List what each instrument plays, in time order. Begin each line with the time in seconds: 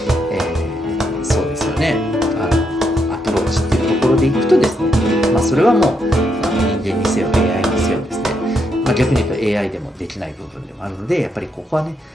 0.07 nylon-string guitar E2 B4, cajon bass
0.25 cajon slap
0.37 nylon-string guitar G#4, cajon slap
0.54 nylon-string guitar E4, cajon bass, cajon slap
0.67 nylon-string guitar E2, cajon slap
0.84 nylon-string guitar G#3
0.99 nylon-string guitar B2, cajon slap
1.14 nylon-string guitar C3
1.30 nylon-string guitar D3, cajon bass
1.61 nylon-string guitar E4, cajon slap
1.76 nylon-string guitar F4, cajon bass, cajon slap
1.91 nylon-string guitar A2 E4, cajon slap
2.13 nylon-string guitar D4
2.21 nylon-string guitar C3 E4, cajon slap
2.36 nylon-string guitar D3
2.43 nylon-string guitar F4
2.51 nylon-string guitar E2 E4, cajon bass
2.68 cajon slap
2.81 nylon-string guitar B3, cajon slap
2.97 nylon-string guitar B3, cajon bass
3.11 nylon-string guitar E2, cajon slap
3.27 nylon-string guitar G#3, cajon slap
3.37 cajon slap
3.43 nylon-string guitar B3, cajon bass
3.57 nylon-string guitar B3, cajon bass
3.72 nylon-string guitar B2 E3 G#3 B3 E4, muted nylon-string guitar stroke, cajon bass
3.78 nylon-string guitar B2 E3 G#3 B3 E4
3.83 nylon-string guitar B2 E3 G#3 B3 E4
3.87 nylon-string guitar E2 B2 E3 G#3 B3 E4, cajon slap
4.02 cajon slap
4.17 nylon-string guitar E3 G#3 B3 E4, cajon bass
4.33 nylon-string guitar E2 B2 E3 G#3 B3 E4, cajon slap
4.63 muted nylon-string guitar stroke, cajon slap
4.79 nylon-string guitar E3 G#3 B3 E4
4.93 nylon-string guitar B2 E3 G#3 B3 E4, muted nylon-string guitar stroke, cajon bass
5.00 nylon-string guitar B2 E3 G#3 B3 E4
5.04 nylon-string guitar B2 E3 G#3 B3 E4
5.09 nylon-string guitar E2 B2 E3 G#3 B3 E4, cajon slap
5.23 cajon slap
5.38 nylon-string guitar E3 G#3 B3 E4, cajon bass
5.53 nylon-string guitar E2 B2 E3 G#3 B3 E4, cajon slap
5.83 muted nylon-string guitar stroke, cajon slap
5.99 nylon-string guitar E3 G#3 B3 E4
6.12 nylon-string guitar D3 A3 C4 F4, cajon bass
6.28 cajon slap
6.43 nylon-string guitar D3 A3 C4 F4, cajon slap
6.50 nylon-string guitar D3 A3 C4 F4
6.55 nylon-string guitar D3 A3 C4 F4
6.59 nylon-string guitar D3 A3 C4 F4, cajon bass, cajon slap
6.73 muted nylon-string guitar stroke, cajon slap
6.89 nylon-string guitar A3 C4 F4
7.05 nylon-string guitar D3 A3 C4 F4, cajon slap
7.20 nylon-string guitar A3 C4 F4
7.34 nylon-string guitar D3 A3 C4 F4, cajon bass
7.64 nylon-string guitar D3 A3 C4 F4, cajon slap
7.71 nylon-string guitar D3 A3 C4 F4
7.75 nylon-string guitar D3 A3 C4 F4, cajon bass, cajon slap
7.80 nylon-string guitar D3 A3 C4 F4
7.95 muted nylon-string guitar stroke, cajon slap
8.10 nylon-string guitar A3 C4 F4
8.25 nylon-string guitar D3 A3 C4 F4, cajon slap
8.40 nylon-string guitar A3 C4 F4
8.56 nylon-string guitar E2 B4, cajon bass
8.71 nylon-string guitar E4, cajon slap
8.86 nylon-string guitar G#3 G#4, cajon slap
9.00 nylon-string guitar A4, cajon bass
9.16 nylon-string guitar B4, cajon bass, cajon slap
9.32 nylon-string guitar A4, cajon slap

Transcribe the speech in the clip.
えー、そうですよね。あのアプローチっていうところでいくとですね、まあ、それはも うあの人間にせよ AI にせよですね、まあ、逆に言うと AI でもできない部分でもあるのでやっぱりここはね、